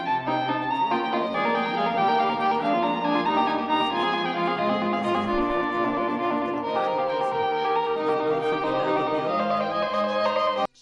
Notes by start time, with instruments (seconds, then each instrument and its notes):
0.05 cello C3, violin A5
0.27 viola C4, violin D#4 G5
0.48 viola C4, violin D#4 A5
0.69 cello C#3, violin A#5
0.91 viola A#3, violin F4 G5
1.13 viola A#3, violin F4 D#5
1.34 cello F2, viola G#3, violin G#4 D5
1.45 viola A#3, violin A#4
1.55 viola G#3, violin G#4 G5
1.65 viola A#3, violin A#4
1.76 viola G#3, violin G#4 F5
1.87 viola A#3, violin A#4
1.97 cello D#2, viola G3, violin G4 G5
2.08 viola A#3, violin A#4
2.18 viola G3, violin G4 F5
2.29 viola A#3, violin A#4
2.40 viola G3, violin G4 G5
2.51 viola A#3, violin A#4
2.61 cello F2, viola G#3, violin D4 F5
2.73 viola A#3, violin F4
2.83 viola G#3, violin D4 A#5
2.93 viola A#3, violin F4
3.03 viola G#3, violin D4 G#5
3.15 viola A#3, violin F4
3.25 cello G2, viola G3, violin D#4 A#5
3.37 viola A#3, violin G4
3.47 viola G3, violin D#4 G#5
3.58 viola A#3, violin G4
3.69 viola G3, violin D#4 A#5
3.80 viola A#3, violin G4
3.91 cello F2, viola G#3, violin F4 G#5
4.02 viola C4, violin G#4
4.13 viola G#3, violin F4
4.24 viola C4, violin G#4 G5
4.35 viola G#3, violin F4 F5
4.47 viola C4, violin G#4
4.58 cello G#2, viola G#3, violin F4 D#5
4.69 viola C4, violin G#4
4.81 viola G#3, violin F4
4.92 viola C4, violin G#4 F5
5.04 viola G#3, violin F4 D#5
5.15 viola C4, violin G#4
5.26 cello A#2, viola D4, violin F4 D5
5.37 viola A#3, violin D4
5.50 viola D4, violin F4
5.62 viola A#3, violin D4
5.72 viola D4, violin F4
5.85 viola A#3, violin D4
5.97 viola D4, violin F4
6.08 viola A#3, violin D4
6.19 viola D4, violin F4
6.31 viola A#3, violin D4
6.42 viola D4, violin F4
6.54 viola A#3, violin D4
6.64 cello D#2, violin A#4 D#5, viola C5
6.76 violin G4
6.87 violin A#4
6.98 violin G4 F5
7.09 violin A#4 G5
7.20 violin G4
7.31 cello D#2, violin A#4 G5, viola A#4
7.43 violin G4
7.54 violin A#4
7.65 violin G4 G#5
7.76 violin A#4 A#5
7.87 violin G4
7.98 cello C2, violin D#4 D#5
8.09 violin G4
8.20 violin D#4
8.30 violin G4 F5
8.41 violin D#4 G5
8.53 violin G4
8.63 cello C2, violin D#4 D#5, viola C5
8.74 violin G4
8.84 violin D#4, viola G4
8.96 violin G4
9.06 violin D#4, viola A#4
9.18 violin G4
9.28 cello G#2, viola C5, violin D#5 F5
9.40 violin C5
9.50 violin D#5
9.61 violin C5 G5
9.71 violin D#5 G#5
9.83 violin C5
9.93 cello G#2, violin D#5 G#5
10.04 violin C5
10.15 violin D#5
10.25 violin C5 A#5
10.36 violin D#5 C6
10.47 violin C5
10.57 cello G2, violin G4 D#5